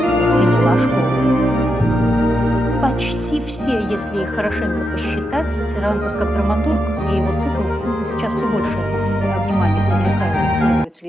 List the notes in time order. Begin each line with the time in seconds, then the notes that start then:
0.02 A#1 A#2 A#3 D4 F4 D5 F5 F6
0.31 C4 C5 C6
0.45 G#3 A#3 A#4 A#5
0.58 C4 C5 C6
0.89 C2 C3 G3 D4 D#4 D5 D6
1.19 C4 C5 C6
1.49 A#3 A#4 A#5
1.65 G#3 G#4 G#5
1.69 G#4
1.79 A#1 A#2 G3 A#3 D#4 A#4 G5 A#5
1.84 A#4
2.71 F3 D4
3.59 D#2 G3 A#3 D#4 G4 D#5 G5 G6
3.87 G3 A#3 D#4 G4 D5 F5
4.17 G3 A#3 D#4 G4 C5 D#5
4.32 A#4 D5
4.45 D#2 G3 A#3 D#4 G4 G#4 C5
4.73 G3 A#3 D#4 G4 A#4
4.87 A#4 D5
5.03 G3 A#3 D#4 G4 G#4 C5
5.30 D2 G#3 A#3 F4 G#4 A#4 D5 F6
5.60 G#3 A#3 F4 A#4
5.87 G#3 A#3 F4 A#4 C5 D#5
6.01 D#5 G5
6.14 D2 G#3 A#3 F4 A#4 D5 F5 D6
6.41 G#3 A#3 F4 A#4
6.69 G#3 A#3 F4 A#4
6.97 D#2 D#3 G3 A#3 D#4 G4 D#5 G5 A#5
7.25 G3 A#3 D#4 G4 D5 F5
7.41 A#4 D5
7.53 G3 A#3 D#4 G4 C5 D#5
7.67 A#4 D5
7.80 D#2 G3 A#3 D#4 G4 G#4 C5 C6
7.86 G#4
8.09 G3 A#3 D#4 G4 A#4
8.37 G3 A#3 D#4 G4 A#4 D5
8.63 G1 G2 G3 A#3 D#4 G4 A#4 D#5 A#5
8.93 G3 A#3 D#4 G4
9.21 G3 A#3 D#4 G4 D5 F5
9.49 G1 G2 G3 A#3 D#4 G4 D#5 G5
9.77 G3 A#3 D#4 G4
9.90 F5 G#5
10.05 G3 A#3 D#4 G4 G5 A#5
10.20 G#5 C6
10.33 D#2 D#3 G3 A#3 D#4 G4 G5 A#5
10.60 G3 A#3 D#4 G4 F5 G#5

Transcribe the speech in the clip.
э, приняла школа Лоб почти все, если их хорошенько посчитать, Тирантес как драматург и его цикл сейчас все больше э, внимания привлекают исследователей